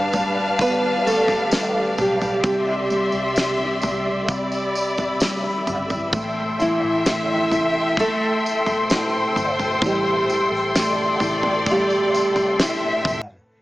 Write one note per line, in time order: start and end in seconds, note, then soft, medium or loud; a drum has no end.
0.00 1.93 G1 medium
0.00 0.13 G3 medium
0.00 0.57 D4 medium
0.00 6.08 G4 medium
0.00 2.40 B4 medium
0.00 0.56 D5 medium
0.00 6.08 D5 medium
0.00 2.40 F5 loud
0.00 2.40 A5 medium
0.13 0.57 G3 medium
0.13 floor tom medium
0.13 tambourine medium
0.59 1.50 G3 medium
0.59 1.02 B3 loud
0.59 1.07 B4 loud
0.59 kick medium
0.59 tambourine medium
1.06 1.94 A3 medium
1.06 2.01 A4 loud
1.06 tambourine medium
1.28 floor tom medium
1.28 tambourine soft
1.51 2.41 G3 medium
1.51 snare loud
1.51 tambourine medium
1.98 2.41 B1 medium
1.98 2.42 G3 medium
1.98 2.42 G4 medium
1.98 floor tom medium
1.98 tambourine soft
2.21 floor tom medium
2.21 tambourine soft
2.43 3.09 C2 loud
2.43 3.35 C3 medium
2.43 4.25 G3 medium
2.43 4.25 G4 medium
2.43 4.28 E5 loud
2.43 13.22 E5 medium
2.43 4.27 C6 medium
2.43 kick loud
2.43 floor tom loud
2.43 tambourine soft
2.90 3.81 G3 medium
2.90 tambourine soft
3.12 3.78 C2 medium
3.12 tambourine soft
3.36 4.27 C3 medium
3.36 snare loud
3.36 tambourine medium
3.82 5.63 C2 medium
3.82 5.19 G3 medium
3.82 floor tom medium
3.82 tambourine soft
4.27 6.09 C3 medium
4.27 5.66 D5 loud
4.27 6.11 B5 medium
4.27 kick loud
4.27 tambourine soft
4.52 tambourine soft
4.75 tambourine medium
4.97 floor tom medium
4.97 tambourine soft
5.20 6.10 G3 medium
5.20 snare loud
5.20 tambourine medium
5.67 6.10 G1 medium
5.67 floor tom medium
5.67 tambourine soft
5.90 floor tom medium
5.90 tambourine soft
6.12 6.78 A1 loud
6.12 7.03 A3 medium
6.12 13.22 A4 medium
6.12 8.85 E5 loud
6.12 13.22 G5 medium
6.12 13.22 C6 loud
6.12 kick medium
6.12 floor tom loud
6.12 tambourine medium
6.59 7.94 E3 medium
6.59 7.50 E4 medium
6.59 8.02 E4 medium
6.59 tambourine soft
6.83 9.32 A1 medium
7.05 7.96 A3 medium
7.05 snare loud
7.05 tambourine medium
7.51 8.88 E4 medium
7.51 floor tom medium
7.51 tambourine soft
7.97 9.78 A3 medium
7.97 9.79 A3 medium
7.97 9.85 A4 loud
7.97 kick medium
7.97 tambourine soft
8.46 tambourine medium
8.66 floor tom medium
8.66 tambourine soft
8.89 10.27 E4 medium
8.89 10.74 C5 loud
8.89 snare loud
8.89 tambourine medium
9.36 9.78 G1 medium
9.36 floor tom medium
9.36 tambourine medium
9.59 floor tom medium
9.59 tambourine soft
9.82 10.47 A1 loud
9.82 13.22 E3 medium
9.82 11.64 G3 medium
9.82 kick loud
9.82 floor tom medium
9.82 tambourine soft
9.86 11.64 G4 loud
10.28 11.19 E4 medium
10.28 tambourine soft
10.51 11.16 A1 medium
10.74 11.65 A3 medium
10.74 12.59 D5 loud
10.74 snare loud
10.74 tambourine medium
11.20 13.01 A1 loud
11.20 12.57 E4 medium
11.20 floor tom medium
11.20 tambourine soft
11.43 floor tom medium
11.66 13.22 A3 medium
11.66 kick medium
11.66 tambourine soft
11.71 12.57 G3 medium
11.71 12.57 G4 medium
11.90 tambourine soft
12.14 tambourine medium
12.36 floor tom medium
12.36 tambourine soft
12.59 13.22 E4 medium
12.59 13.22 E5 loud
12.59 snare loud
12.59 tambourine medium
13.05 13.22 F1 loud
13.05 kick loud
13.05 floor tom medium
13.05 tambourine soft